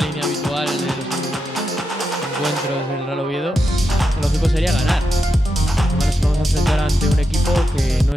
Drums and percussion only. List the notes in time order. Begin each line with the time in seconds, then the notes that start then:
0.00 kick, clap, closed hi-hat, tambourine
0.12 closed hi-hat
0.23 clap, open hi-hat, tambourine
0.34 closed hi-hat, tambourine
0.45 kick, clap, closed hi-hat, tambourine
0.57 closed hi-hat
0.67 clap, open hi-hat, tambourine
0.79 closed hi-hat, tambourine
0.89 kick, clap, closed hi-hat, tambourine
1.01 closed hi-hat
1.12 clap, open hi-hat, tambourine
1.17 closed hi-hat
1.23 closed hi-hat, tambourine
1.34 kick, clap, closed hi-hat, tambourine
1.46 closed hi-hat
1.56 clap, open hi-hat, tambourine
1.68 closed hi-hat, tambourine
1.78 kick, clap, closed hi-hat
1.90 clap, closed hi-hat
2.00 clap, open hi-hat, tambourine
2.12 clap, closed hi-hat, tambourine
2.23 kick, clap, closed hi-hat
2.34 clap, closed hi-hat
2.45 clap, open hi-hat, tambourine
2.56 clap, closed hi-hat, tambourine
3.56 kick, closed hi-hat, ride, tambourine, crash
3.68 closed hi-hat
3.78 open hi-hat, ride, tambourine
3.90 clap, closed hi-hat, tambourine
4.00 kick, clap, closed hi-hat, ride
4.12 closed hi-hat
4.23 kick, open hi-hat, ride, tambourine
4.34 closed hi-hat, tambourine
4.45 kick, closed hi-hat, ride, tambourine
4.56 closed hi-hat
4.67 open hi-hat, ride, tambourine
4.73 closed hi-hat
4.79 closed hi-hat, tambourine
4.89 kick, clap, closed hi-hat, ride
5.01 closed hi-hat
5.11 open hi-hat, ride, tambourine
5.23 closed hi-hat, tambourine
5.34 kick, closed hi-hat, ride, tambourine
5.45 closed hi-hat
5.56 open hi-hat, ride, tambourine
5.68 clap, closed hi-hat, tambourine
5.78 kick, clap, closed hi-hat, ride
5.90 closed hi-hat
6.00 open hi-hat, ride, tambourine
6.12 closed hi-hat, tambourine
6.23 kick, closed hi-hat, ride, tambourine
6.34 closed hi-hat
6.45 open hi-hat, ride, tambourine
6.51 closed hi-hat
6.56 closed hi-hat, tambourine
6.67 kick, clap, closed hi-hat, ride
6.79 closed hi-hat
6.89 open hi-hat, ride, tambourine
7.01 closed hi-hat, tambourine
7.11 kick, closed hi-hat, ride, tambourine
7.23 closed hi-hat
7.34 open hi-hat, ride, tambourine
7.45 clap, closed hi-hat, tambourine
7.56 kick, clap, closed hi-hat, ride, tambourine
7.68 closed hi-hat
7.78 kick, open hi-hat, ride, tambourine
7.90 closed hi-hat, tambourine
8.00 kick, closed hi-hat, ride, tambourine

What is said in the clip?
línea habitual de los últimos encuentros del Real Oviedo, lo lógico sería ganar. Encima nos vamos a enfrentar ante un equipo que no